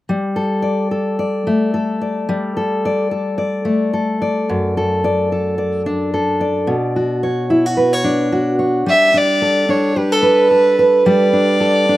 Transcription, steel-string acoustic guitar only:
0.09 G3
0.36 A4
0.62 D5
0.91 A4
1.19 D5
1.47 A3
1.74 A4
2.01 D5
2.29 G3
2.57 A4
2.85 D5
3.11 A4
3.38 D5
3.65 A3
3.93 A4
4.22 D5
4.49 F#2
4.77 A4
5.04 D5
5.32 A4
5.58 D5
5.86 D4
6.14 A4
6.41 D5
6.67 B2
6.96 F#4
7.23 C#5
7.50 E4
7.66 F#4
7.77 B4
7.93 C#5
8.04 D4
8.32 F#4
8.59 C#5
8.86 G3
9.14 D4
9.42 A4
9.69 D4
9.96 G4
10.12 A4
10.22 B4
10.51 A4
10.79 B4
11.06 G3
11.33 D4
11.60 A4
11.89 D4

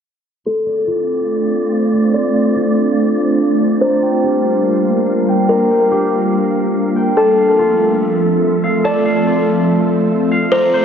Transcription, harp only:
0.46 C6
0.66 D5
0.87 F4
1.93 D5
2.14 C6
2.34 D5
2.56 F4
3.60 D5
3.81 A#5
4.02 G5
4.23 G4
5.28 G5
5.50 A#5
5.71 G5
5.91 G4
6.96 G5
7.17 A5
7.38 F5
7.59 F4
8.64 F5
8.84 A5
9.05 F5
9.27 F4
10.31 F5
10.52 A#5
10.74 C5

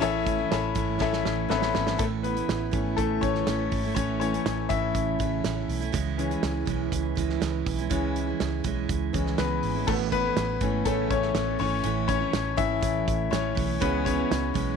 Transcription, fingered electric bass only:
0.02 A1
0.51 A1
0.76 G#1
1.00 A1
1.26 A1
1.50 A1
1.75 G#1
1.99 A1
2.48 A1
2.73 G#1
2.98 A1
3.23 A1
3.46 A1
3.72 G#1
3.96 A1
4.45 A1
4.70 G#1
4.95 A1
5.20 A1
5.44 A1
5.68 B1
5.94 C#2
6.43 C#2
6.67 B1
6.92 C#2
7.17 C#2
7.41 C#2
7.66 B1
7.91 C#2
8.40 C#2
8.64 B1
8.89 C#2
9.14 C#2
9.39 C#2
9.63 G#1
9.88 A1
10.36 A1
10.61 G#1
10.86 A1
11.10 A1
11.35 A1
11.59 G#1
11.84 A1
12.33 A1
12.58 G#1
12.83 A1
13.08 A1
13.32 A1
13.57 B1
13.82 C#2
14.31 C#2
14.55 B1

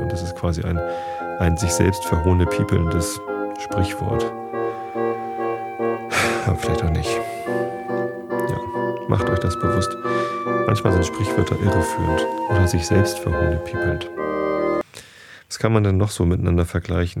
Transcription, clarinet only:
Already playing: F4
0.76 C5
1.20 C5
1.63 C5
2.05 C5
2.45 G#4
2.87 G#4
3.28 G#4
3.69 G#4
4.12 G4
4.53 G4
4.95 G4
5.37 G4
5.79 G4
6.21 G4
6.62 G4
7.05 G4
7.45 F4
7.87 F4
8.30 F4
8.74 F4
9.19 F4
9.63 F4
10.04 F4
10.45 F4
10.86 E4
11.26 E4
11.66 E4
12.07 E4
12.48 F4
12.91 F4
13.32 F4
13.73 F4
14.16 G4
14.58 F4

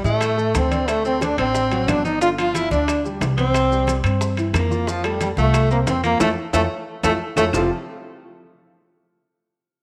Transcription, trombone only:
0.05 A3
0.56 C4
0.89 A3
1.06 C4
1.23 D4
1.39 C4
1.89 D4
2.06 D#4
2.22 F4
2.40 F4
2.57 E4
2.73 D4
3.39 C4
4.56 A#3
4.89 F3
5.05 G3
5.23 G3
5.40 A3
5.72 A#3
5.89 C4
6.06 A#3
6.22 A3
6.54 A3
7.05 A3
7.37 A3
7.54 F4

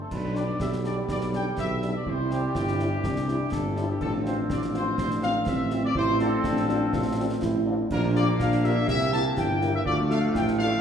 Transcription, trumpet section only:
0.01 A4
0.13 B4
0.36 D5
0.61 E5
0.85 D5
1.10 D5
1.35 G5
1.59 E5
1.96 D5
2.08 C5
2.33 G4
3.53 A4
3.90 G4
4.01 A4
4.27 C5
4.51 D5
4.75 C5
4.98 C5
5.23 F5
5.48 E5
5.84 D5
5.97 C5
6.21 A4
7.92 A#4
8.16 D5
8.41 F5
8.65 E5
8.89 E5
9.13 A5
9.38 G5
9.74 E5
9.86 D5
10.10 F5
10.35 G5
10.59 F5

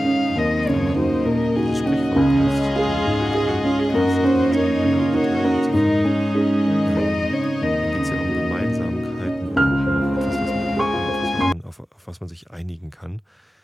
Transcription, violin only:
Already playing: F5
0.38 D#5
0.68 C#5
0.97 C5
1.26 A#4
1.56 G#4
1.87 F#4
2.18 G#4
3.95 A#4
4.24 C5
4.54 C#5
5.16 C#5
5.44 A#4
5.75 A#4
6.05 G#4
6.99 D#5
7.33 C#5
7.63 D#5
10.20 F5
10.80 G#5

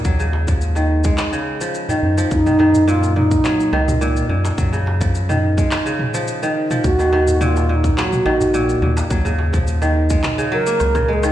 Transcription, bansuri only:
2.32 D#4 F4
2.88 F4
3.16 D#4
6.85 F#4
7.42 F4 F#4
7.70 F4
7.74 D#4
7.99 G#4
8.03 F#4
10.53 A#4
11.10 G#4 A#4

